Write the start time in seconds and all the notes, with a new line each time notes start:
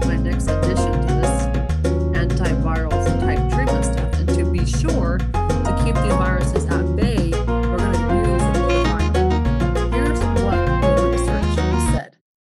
Already playing: A#1 G#5
0.01 C#3 G#3 C4, cowbell, maracas
0.17 high conga, maracas
0.32 cowbell, high conga, maracas
0.47 F1 D#4 A#4 C5 D#5, cowbell, high conga, maracas
0.62 D#3 A#3 C4, cowbell, high conga, low conga, maracas
0.77 F4 A#4 C5 F5, high conga, low conga, maracas
0.92 A#1, cowbell, high conga, maracas
1.08 F#4 F#5, cowbell, high conga, maracas
1.22 C#3 G#3 C4 G#4 C#5 F5 G#5, cowbell, high conga, maracas
1.39 cowbell, high conga, maracas
1.54 cowbell, high conga, maracas
1.69 D#2, cowbell, high conga, maracas
1.84 F3 F#3 C#4, cowbell, high conga, maracas
2.00 high conga, maracas
2.15 A#1, cowbell, high conga, maracas
2.30 cowbell, high conga, maracas
2.45 C#3 G#3 C4, cowbell, maracas
2.61 high conga, maracas
2.76 cowbell, high conga, maracas
2.91 F1 F4 A#4 C5 F5, cowbell, high conga, maracas
3.06 D#3 A#3 C4, cowbell, high conga, low conga, maracas
3.22 F#4 F#5, high conga, low conga, maracas
3.36 A#1, cowbell, high conga, maracas
3.52 G#4 G#5, cowbell, high conga, maracas
3.67 C#3 G#3 C4 A#4 C#5 F5 A#5, cowbell, maracas
3.82 cowbell, high conga, maracas
3.97 cowbell, high conga, maracas
4.12 D#2, cowbell, high conga, maracas
4.27 F3 F#3 C#4, cowbell, high conga, maracas
4.44 high conga, maracas
4.58 A#1, cowbell, high conga, maracas
4.73 cowbell, high conga, maracas
4.88 C#3 G#3 C4, cowbell, high conga, maracas
5.05 high conga, maracas
5.19 cowbell, high conga, maracas
5.34 F1 G#4 G#5, cowbell, high conga, maracas
5.48 D#3 A#3 C4, cowbell, high conga, low conga, maracas
5.65 A#4 D#5 F5 A#5, high conga, maracas
5.79 A#1, cowbell, high conga, maracas
5.95 C5 D#5 F5 C6, cowbell, high conga, maracas
6.06 C#3 C6, cowbell
6.10 C3 G#3 C#5 G#5 A#5 C#6, maracas
6.25 cowbell, high conga, maracas
6.41 cowbell, high conga, maracas
6.55 D#2, cowbell, high bongo, high conga, maracas
6.71 F3 F#3 C#4, cowbell, high bongo, high conga, maracas
6.86 high conga, maracas
7.01 A#1, cowbell, low bongo, high conga, maracas
7.17 cowbell, low bongo, high conga, maracas
7.32 G#3 G#4, cowbell, high conga, maracas
7.47 F3 A#3 F4 A#4 A#5, high conga, maracas
7.63 cowbell, high conga, maracas
7.78 F1 G#3 A#3 G#4 A#4 A#5, cowbell, high conga, maracas
7.94 A#3 A#4, cowbell, high conga, low conga, maracas
8.08 F3 C4 F4 C5 F5, high conga, low conga, maracas
8.23 A#1 C4 C5, cowbell, high conga, maracas
8.39 G#3 C#4 G#4 C#5 G#5, cowbell, high conga, maracas
8.54 F3 F4 F5, cowbell, high conga, maracas
8.69 F4, cowbell, high conga, maracas
8.84 G#3 D#4 G#4 G#5, cowbell, high conga, maracas
8.99 D#2 F4, cowbell, high conga, maracas
9.14 F#3 C#4 F#4 F#5, cowbell, high conga, maracas
9.30 A#3 D#4 A#4 A#5, high conga, maracas
9.44 A#1 C#4, cowbell, high conga, maracas
9.60 F3 F4 F5, cowbell, high conga, maracas
9.75 G#3 G#4, cowbell, high conga, maracas
9.91 F3 A#3 F4 A#4 A#5, high conga, maracas
10.06 cowbell, high conga, maracas
10.21 F1 G#3 A#3 G#4 A#4 A#5, cowbell, high conga, maracas
10.36 A#3 A#4, cowbell, high conga, low conga, maracas
10.51 F3 C4 F4 C5 F5, high conga, low conga, maracas
10.66 A#1 C4 C5, cowbell, high conga, maracas
10.82 G#3 C#4 G#4 C#5 G#5, cowbell, high conga, maracas
10.97 F3 F4 F5, cowbell, maracas
11.11 C4, cowbell, high conga, maracas
11.26 G#3 C#4 G#4 G#5, cowbell, high conga, maracas
11.41 D#2 F4, cowbell, high conga, maracas
11.56 F#3 D#4 F#4 F#5, cowbell, high conga, maracas
11.72 A#3 F4 A#4 A#5, high conga, maracas
11.86 A#1 D#4, cowbell, high conga, maracas